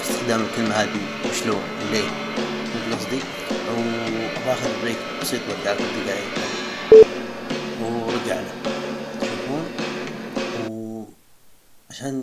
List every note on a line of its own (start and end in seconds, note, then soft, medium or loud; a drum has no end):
0.08 0.64 B1 medium
0.08 snare loud
0.08 ride loud
0.39 ride medium
0.66 1.20 D2 medium
0.66 kick loud
0.66 ride loud
0.95 kick medium
0.95 ride medium
1.23 1.50 B1 medium
1.23 snare loud
1.23 ride loud
1.52 1.78 D2 medium
1.52 kick loud
1.52 ride medium
1.80 2.33 D2 loud
1.80 ride loud
2.08 kick medium
2.08 ride medium
2.36 2.90 D2 medium
2.36 snare loud
2.36 ride loud
2.66 ride medium
2.92 3.47 F#2 loud
2.92 kick loud
2.92 ride loud
3.20 kick medium
3.20 ride medium
3.49 4.04 F#2 loud
3.49 snare loud
3.49 ride loud
3.78 ride medium
4.07 4.61 A1 loud
4.07 kick loud
4.07 ride loud
4.36 kick medium
4.36 ride medium
4.64 5.22 F#1 loud
4.64 snare loud
4.64 ride loud
4.93 ride medium
5.21 5.75 E1 loud
5.21 kick loud
5.21 ride loud
5.50 kick medium
5.50 ride medium
5.78 6.33 B1 medium
5.78 snare loud
5.78 ride loud
6.08 ride medium
6.35 6.91 E1 loud
6.35 kick loud
6.35 snare loud
6.35 crash loud
6.93 7.49 B1 medium
6.93 snare loud
6.93 open hi-hat medium
7.49 8.06 D2 medium
7.49 kick loud
7.49 snare loud
7.49 open hi-hat medium
8.08 8.64 C#2 loud
8.08 snare loud
8.08 open hi-hat medium
8.65 9.20 D2 loud
8.65 kick loud
8.65 snare loud
8.65 open hi-hat medium
9.21 9.77 B1 medium
9.21 snare loud
9.21 open hi-hat medium
9.78 10.34 D2 medium
9.78 kick loud
9.78 snare loud
9.78 open hi-hat medium
10.07 kick medium
10.35 10.69 C#2 medium
10.35 snare loud
10.35 open hi-hat medium